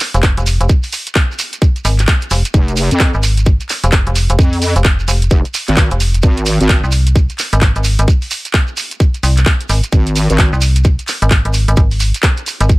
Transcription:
0.00 clap, open hi-hat, shekere
0.14 F1, closed hi-hat, shekere
0.23 kick, clap, shekere
0.37 F1, closed hi-hat, shekere
0.46 open hi-hat, shekere
0.61 F1, closed hi-hat, shekere
0.69 kick, shekere
0.83 open hi-hat, shekere
0.92 open hi-hat, shekere
1.07 closed hi-hat, shekere
1.15 kick, clap, shekere
1.32 shekere
1.39 open hi-hat, shekere
1.53 closed hi-hat, shekere
1.62 kick, shekere
1.76 closed hi-hat, shekere
1.85 G#1, open hi-hat, shekere
1.99 clap, closed hi-hat, shekere
2.08 kick, clap, shekere
2.21 closed hi-hat, shekere
2.31 F1, open hi-hat, shekere
2.45 closed hi-hat, shekere
2.54 F1, kick, shekere
2.68 closed hi-hat, shekere
2.76 open hi-hat, shekere
2.91 F2, closed hi-hat, shekere
3.00 kick, clap, shekere
3.14 G#1, shekere
3.23 open hi-hat, shekere
3.37 closed hi-hat, shekere
3.46 kick, shekere
3.61 closed hi-hat, shekere
3.69 clap, open hi-hat, shekere
3.84 F1, closed hi-hat, shekere
3.92 kick, clap, shekere
4.06 F1, closed hi-hat, shekere
4.15 open hi-hat, shekere
4.29 F1, closed hi-hat, shekere
4.39 F2, kick, shekere
4.52 open hi-hat, shekere
4.62 open hi-hat, shekere
4.76 F1, closed hi-hat, shekere
4.84 kick, clap, shekere
4.99 shekere
5.08 F1, open hi-hat, shekere
5.22 closed hi-hat, shekere
5.30 F1, kick, shekere
5.45 closed hi-hat, shekere
5.54 open hi-hat, shekere
5.67 G#1, clap, closed hi-hat, shekere
5.77 kick, clap, shekere
5.91 F1, closed hi-hat, shekere
6.00 open hi-hat, shekere
6.14 closed hi-hat, shekere
6.22 G#1, kick, shekere
6.37 closed hi-hat, shekere
6.46 open hi-hat, shekere
6.61 G#1, closed hi-hat, shekere
6.69 kick, clap, shekere
6.84 C2, shekere
6.92 open hi-hat, shekere
7.07 closed hi-hat, shekere
7.16 kick, shekere
7.30 closed hi-hat, shekere
7.38 clap, open hi-hat, shekere
7.53 G#1, closed hi-hat, shekere
7.61 kick, clap, shekere
7.76 G#1, closed hi-hat, shekere
7.84 open hi-hat, shekere
7.98 G#1, closed hi-hat, shekere
8.08 kick, shekere
8.22 open hi-hat, shekere
8.31 open hi-hat, shekere
8.45 closed hi-hat, shekere
8.54 kick, clap, shekere
8.67 shekere
8.77 open hi-hat, shekere
8.91 closed hi-hat, shekere
9.00 kick, shekere
9.14 closed hi-hat, shekere
9.23 C2, open hi-hat, shekere
9.37 clap, closed hi-hat, shekere
9.46 kick, clap, shekere
9.60 closed hi-hat, shekere
9.69 G#1, open hi-hat, shekere
9.83 closed hi-hat, shekere
9.92 G#1, kick, shekere
10.07 closed hi-hat, shekere
10.16 open hi-hat, shekere
10.30 G#1, closed hi-hat, shekere
10.38 kick, clap, shekere
10.53 C2, shekere
10.61 open hi-hat, shekere
10.76 closed hi-hat, shekere
10.84 kick, shekere
10.99 closed hi-hat, shekere
11.08 clap, open hi-hat, shekere
11.22 G#1, closed hi-hat, shekere
11.31 kick, clap, shekere
11.45 G#1, closed hi-hat, shekere
11.53 open hi-hat, shekere
11.68 G#1, closed hi-hat, shekere
11.76 G#1, kick, shekere
11.91 open hi-hat, shekere
12.00 open hi-hat, shekere
12.14 closed hi-hat, shekere
12.23 kick, clap, shekere
12.37 closed hi-hat, shekere
12.46 open hi-hat, shekere
12.61 G#1, closed hi-hat, shekere
12.69 kick, shekere

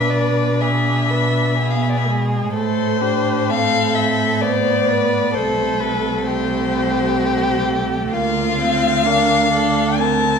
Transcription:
Already playing: B2 D4 B4 E5
0.10 D5
0.61 G#4 E5
1.10 B4
1.59 B3 G#4
1.70 F5
1.82 E5
1.90 D5
1.97 E5
2.08 G#3
2.53 A2 A3 A4 C5
3.01 D4 G4
3.49 C4 A4 F5
3.95 E5
4.41 B3 C5 D5
4.88 B4
5.35 C2 A3 A4 C5
5.80 B4
6.27 A3 G4 C5
8.12 D2 A#3 F4 F5
8.59 C4
9.06 D4 A#4
9.52 D4 A4
9.97 C4 A#4 A5

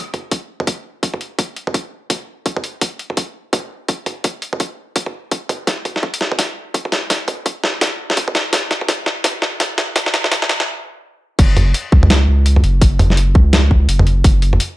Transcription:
0.14 closed hi-hat, mid tom
0.31 kick, closed hi-hat
0.60 mid tom
0.67 kick, closed hi-hat
1.03 kick, closed hi-hat
1.14 mid tom
1.21 closed hi-hat
1.39 kick, closed hi-hat
1.56 closed hi-hat
1.67 mid tom
1.74 kick, closed hi-hat
2.10 kick, closed hi-hat, mid tom
2.46 kick, closed hi-hat
2.57 mid tom
2.64 closed hi-hat
2.81 kick, closed hi-hat
2.99 closed hi-hat
3.10 mid tom
3.17 kick, closed hi-hat
3.53 kick, closed hi-hat, mid tom
3.88 kick, closed hi-hat
4.06 closed hi-hat, mid tom
4.24 kick, closed hi-hat
4.42 closed hi-hat
4.53 mid tom
4.60 kick, closed hi-hat
4.96 kick, closed hi-hat
5.06 mid tom
5.31 kick, closed hi-hat
5.49 closed hi-hat, mid tom
5.67 kick, snare, closed hi-hat
5.85 closed hi-hat, mid tom
5.96 snare
6.03 kick
6.14 closed hi-hat
6.21 snare
6.32 mid tom
6.39 kick, snare, closed hi-hat
6.74 kick, closed hi-hat
6.85 mid tom
6.92 snare, closed hi-hat
7.10 kick, snare, closed hi-hat
7.28 closed hi-hat, mid tom
7.46 kick, closed hi-hat
7.64 snare
7.81 kick, snare, closed hi-hat, mid tom
8.10 snare
8.17 kick, closed hi-hat
8.28 mid tom
8.35 snare, closed hi-hat
8.53 kick, snare, closed hi-hat
8.71 snare, closed hi-hat
8.81 mid tom
8.89 kick, snare, closed hi-hat
9.06 snare
9.24 kick, snare, closed hi-hat, mid tom
9.42 snare
9.60 kick, snare, closed hi-hat
9.78 snare, closed hi-hat, mid tom
9.96 kick, snare, closed hi-hat
10.06 snare
10.14 snare, closed hi-hat
10.24 snare, mid tom
10.32 kick, snare, closed hi-hat
10.42 snare
10.49 snare, closed hi-hat
10.60 snare
11.39 F#1, kick, closed hi-hat, crash
11.57 closed hi-hat, mid tom
11.74 closed hi-hat
11.92 C#2, kick
12.03 mid tom
12.10 snare, closed hi-hat
12.28 C#2
12.46 closed hi-hat
12.56 mid tom
12.64 F#1, closed hi-hat
12.82 kick, closed hi-hat
12.99 closed hi-hat, mid tom
13.10 snare
13.17 closed hi-hat
13.35 C#2, kick
13.53 snare, closed hi-hat, mid tom
13.71 C#2, kick
13.89 F#1, closed hi-hat
13.99 mid tom
14.07 closed hi-hat
14.24 F#1, kick, closed hi-hat
14.42 closed hi-hat
14.53 mid tom
14.60 closed hi-hat

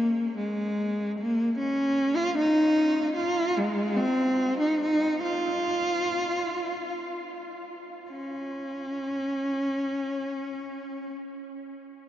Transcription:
Already playing: A#3
0.37 G#3
1.19 A#3
1.58 C#4
2.16 F4
2.38 D#4
3.16 F4
3.57 G#3
3.97 C4
4.60 D#4
4.81 D#4
5.23 F4
8.11 C#4

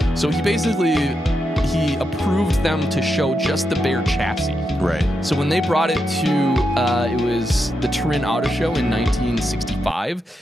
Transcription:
0.00 E2 E3 B3 D4 G#4, kick, closed hi-hat
0.32 E2 F#5, closed hi-hat
0.64 closed hi-hat
0.94 E2 B3 D4 G#4 E5, cross-stick, closed hi-hat
1.25 E3 B3 D4 G#4, kick, closed hi-hat
1.56 E2, kick, cross-stick, closed hi-hat
1.88 closed hi-hat
2.18 F2 B3 D4 G#4, closed hi-hat
2.50 F#2 E3 A3 C#4, kick, closed hi-hat
2.82 E5, closed hi-hat
3.13 closed hi-hat
3.43 F#2 E3 A3 C#4, cross-stick, closed hi-hat
3.73 F#2 E3 A3 F#5, closed hi-hat
3.78 C#4
4.06 E2 F#5, kick, cross-stick, closed hi-hat
4.37 D2 E5, closed hi-hat
4.69 C#2, closed hi-hat
5.00 F#2 E3 A3 C#4, kick, closed hi-hat
5.32 F#2 F#5, closed hi-hat
5.63 closed hi-hat
5.93 F#2 E3 A3 C#4, cross-stick, closed hi-hat
6.24 F#2 E3 F#3 A3 C#4 G#5, closed hi-hat
6.56 F#2 G#5, kick, cross-stick, closed hi-hat
6.86 F#5, closed hi-hat
7.18 A#1 E3 A3 C#4, closed hi-hat
7.49 B1 B2 F#3 A3 D4, kick, closed hi-hat
7.82 F#5, closed hi-hat
8.13 E5, closed hi-hat
8.43 B1 F#3 A3 D4 F#5, cross-stick, closed hi-hat
8.73 B1 B2 F#3 A3, closed hi-hat
8.78 D4
9.06 A1, kick, cross-stick, closed hi-hat
9.37 G#1, closed hi-hat
9.69 F#1, closed hi-hat

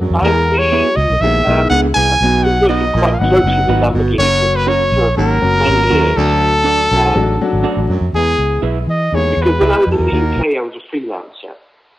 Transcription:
0.00 F#2
0.10 F2
0.22 E2 G#3 B3 E4 G#4 A#4
0.58 C#5
0.72 B3 E4 G#4 B4
0.96 C#2 D#5
1.10 B1
1.21 A#1 D#2 G#3 B3 E4 G#4 E5
1.47 B1 G#3 B3 E4 G4
1.55 G#4
1.70 C#2 B3 E4 G#4 B4 F#5
1.94 C2 E2 B3 E4 G#4 B4 G#5
2.21 B1 B2 F#3 B3 D#4 F#4
2.44 F#5
2.69 B3 D#4 F#4 B4 D#5
2.95 A#1 A#2
3.14 F5
3.19 G#1 F#3 B3 D#4 F#4 F#5
3.44 F#1 F#3 B3 D#4 F#4
3.68 G#1 B3 D#4 F#4 B4
3.94 G1 B2
4.18 F#1 F#2 F#3 A#3 C#4 F#4 C#5
4.56 B4
4.67 C#4 F#4 A#4 C#5
4.92 A#1
5.17 G#1 D#2 F#3 A#3 C#4 F#4 A#4
5.42 F#1 F#3 A#3 C#4 F#4
5.66 G#1 C#4 F#4 A#4 C#5
5.90 D#2 F#2 C#4 F#4 A#4 C#5
6.16 D2 F#3 A3 D4 F#4 A4
6.64 D4 F#4 A4 D5
6.91 B1 F#2
7.15 A1 F#3 A3 D4 F#4
7.41 F#3 A3 D4 F#4
7.53 G#1
7.63 D4 F#4 A4 D5
7.77 A1
7.89 F#2
8.01 F2
8.13 E2 G#3 B3 E4 G#4
8.38 C#2
8.62 B1 E4 G#4 B4 E5
8.87 E3 D#5
9.12 D#2 E2 G#3 B3 E4 G#4 C#5
9.37 E2
9.42 B4
9.61 C#2 E4 G#4 B4 E5
9.87 E2 F2
9.92 A#4
9.99 E2
10.12 D#2 A#3 D#4 F#4 A#4
10.36 B1

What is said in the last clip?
I've been um, I've been working quite closely with Lamborghini for for, for many years. Um, because when I was in the UK, I was a freelancer,